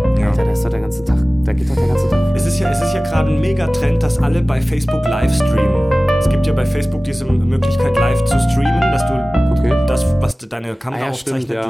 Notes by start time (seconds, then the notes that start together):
0.03 A#1 D#3 G#3 C4 C5
0.39 A#4
1.07 C2 F3 A#3 D4
1.77 F#1 A#4
1.95 C5
2.11 G1 F3 A3 C4 D5
2.65 F5
2.82 D5
3.14 F#1 E3 G#3 B3 C#5
3.68 B4
3.84 A1
4.17 A#1 D#3 G#3 C4
4.88 D#5
5.06 E5
5.21 C2 F3 A#3 D4
5.40 D5
5.58 C5
5.75 A#4
5.91 F#1 C5
6.08 D5
6.24 G1 F3 A3 C4
7.28 F#1 E3 G#3 B3
7.62 C#5
7.80 B4
7.97 A1 C#5
8.30 A#1 D#3 G#3 C4 F5
8.65 G5
8.82 F5
9.00 D#5
9.34 C2 F3 A#3 D4 E5
9.71 D5
9.88 C5
10.05 F#1